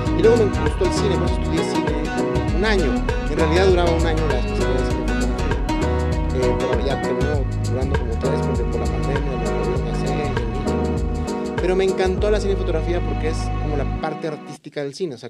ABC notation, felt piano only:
X:1
M:4/4
L:1/16
Q:"Swing 16ths" 1/4=99
K:G#m
V:1 name="Felt piano"
[F,B,DFB]6 [F,B,DFB]4 [F,B,DFB]2 [F,B,DFB] z [F,B,DFB] z | z6 [F,DFb]8 [F,B,DFB]2- | [F,B,DFB]6 [F,B,DFB]4 [F,B,DFB]2 [F,B,DFB] z [F,B,DFB] z | z6 [G,B,DFA]8 [G,B,DFA]2- |
[G,B,DFA]6 [G,B,DFA]4 [G,B,DFA]2 [G,B,DFA] z [G,B,DFA] z | [G,B,DFA]16 |]